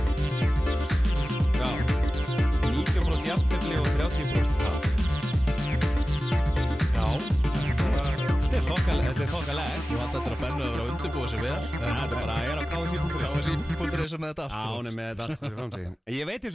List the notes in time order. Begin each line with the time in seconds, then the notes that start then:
Already playing: D2 D4 F4 G4 A4 C5 F5
0.07 D4, cross-stick, closed hi-hat, shaker
0.17 C2 D3, open hi-hat, ride
0.31 F4, closed hi-hat, mid tom, shaker
0.42 D3 D4 F4 A4, kick, closed hi-hat, ride, shaker
0.56 D2 D3, closed hi-hat, shaker
0.66 D4 F4 A4, open hi-hat, ride
0.80 D4, closed hi-hat, shaker
0.90 A1 E3, kick, clap, closed hi-hat, ride, shaker
1.05 F3, snare, closed hi-hat, shaker
1.16 D3, open hi-hat, ride
1.29 F4, snare, closed hi-hat, mid tom, shaker
1.39 D2 D3, kick, closed hi-hat, ride, shaker
1.54 D3 D4 F4 A4, snare, closed hi-hat, shaker
1.65 D3, snare, open hi-hat, ride
1.78 D2 D4, closed hi-hat, mid tom, shaker
1.89 E3 D4 F4 A4, kick, clap, closed hi-hat, ride, shaker
2.03 D4, cross-stick, closed hi-hat, shaker
2.14 C2 D3, open hi-hat, ride
2.27 F4, closed hi-hat, mid tom, shaker
2.38 D3 D4 F4 A4, kick, closed hi-hat, ride, shaker
2.52 D2 D3, closed hi-hat, shaker
2.63 D4 F4 A4, cross-stick, open hi-hat, mid tom, ride
2.77 D4, closed hi-hat, shaker
2.87 D2 E3, kick, clap, closed hi-hat, ride, shaker
3.01 F3, cross-stick, closed hi-hat, shaker
3.12 D3, open hi-hat, ride
3.25 F4, snare, shaker
3.36 D2 D3, kick, closed hi-hat, ride, shaker
3.50 D3 D4 F4 A4, snare, closed hi-hat, shaker
3.61 D3, snare, open hi-hat, ride
3.75 D2 D4, closed hi-hat, mid tom, shaker
3.85 E3 D4 F4 A4, kick, clap, closed hi-hat, ride, shaker
3.99 D4, cross-stick, closed hi-hat, shaker
4.10 C2 D3, open hi-hat, ride
4.24 F4, closed hi-hat, mid tom, shaker
4.35 D3 D4 F4 A4, kick, closed hi-hat, ride, shaker
4.49 D2 D3, closed hi-hat, shaker
4.60 D4 F4 A4, open hi-hat, ride
4.73 D4, closed hi-hat, shaker
4.84 D2 E3, kick, clap, closed hi-hat, ride, shaker
4.98 F3, snare, closed hi-hat, shaker
5.09 D3, open hi-hat, ride
5.23 F4, snare, closed hi-hat, mid tom, shaker
5.33 D2 D3, kick, closed hi-hat, ride, shaker
5.47 D3 D4 F4 A4, snare, closed hi-hat, shaker
5.58 D3, snare, open hi-hat, ride
5.72 D2 D4, closed hi-hat, mid tom, shaker
5.82 E3 D4 F4 A4, kick, clap, closed hi-hat, ride, shaker
5.96 D4, cross-stick, closed hi-hat, shaker
6.07 C2 D3, open hi-hat, ride
6.21 F4, closed hi-hat, mid tom, shaker
6.31 D3 D4 F4 A4, kick, closed hi-hat, ride, shaker
6.46 D2 D3, closed hi-hat, shaker
6.56 D4 F4 A4, cross-stick, open hi-hat, mid tom, ride
6.70 D4, closed hi-hat, shaker
6.80 D2 E3, kick, clap, closed hi-hat, ride, shaker
6.95 F3, cross-stick, closed hi-hat, shaker
7.05 D3, open hi-hat, ride
7.20 F4, snare, closed hi-hat, shaker
7.30 D2 D3, kick, closed hi-hat, ride, shaker
7.44 D3 D4 F4 A4, snare, closed hi-hat, shaker
7.55 D3, snare, open hi-hat, ride
7.69 D2 D4, closed hi-hat, mid tom, shaker
7.79 E3 D4 F4 A4, kick, clap, closed hi-hat, ride, shaker
7.93 D4, cross-stick, closed hi-hat, shaker
8.04 C2 D3, open hi-hat, ride
8.18 F4, closed hi-hat, mid tom, shaker
8.29 D3 D4 F4 A4, kick, closed hi-hat, ride, shaker
8.42 D2 D3, closed hi-hat, shaker
8.53 D2, open hi-hat, ride
8.67 F3, cross-stick, closed hi-hat, shaker
8.77 D2 D3, kick, clap, open hi-hat, ride, shaker
8.92 F3 D4 F4 A4, snare, closed hi-hat, high tom, shaker
9.02 C3, open hi-hat, mid tom, ride
9.16 F3, snare, closed hi-hat, mid tom, shaker
9.27 D2 D3 D4, closed hi-hat, crash, downlifter
9.41 D3 G4, closed hi-hat
9.51 D3, closed hi-hat
9.65 D4, closed hi-hat
9.71 C5
9.76 E3, closed hi-hat
9.85 F5
9.90 D4, closed hi-hat
10.01 D3, closed hi-hat
10.15 F4, closed hi-hat
10.25 D3, closed hi-hat
10.39 D3, closed hi-hat
10.50 D4, closed hi-hat
10.64 D4, closed hi-hat
10.74 E3, closed hi-hat
10.88 F3, closed hi-hat
10.99 D3, closed hi-hat
11.13 F4, closed hi-hat
11.24 D3, closed hi-hat
11.37 D3, closed hi-hat
11.48 D3, closed hi-hat
11.62 D4, closed hi-hat
11.73 E3, closed hi-hat
11.87 D4, closed hi-hat
11.97 D3, closed hi-hat
12.11 F4, closed hi-hat
12.22 D3, closed hi-hat
12.36 D3, closed hi-hat
12.46 D4, closed hi-hat
12.60 D4, closed hi-hat
12.71 E3, closed hi-hat
12.85 F3, closed hi-hat
12.96 D3, closed hi-hat
13.10 F4, closed hi-hat
13.20 D3, closed hi-hat
13.34 D3, closed hi-hat
13.45 D3, closed hi-hat
13.59 D4, closed hi-hat
13.70 E3, closed hi-hat
13.84 D4, closed hi-hat
13.94 D3, closed hi-hat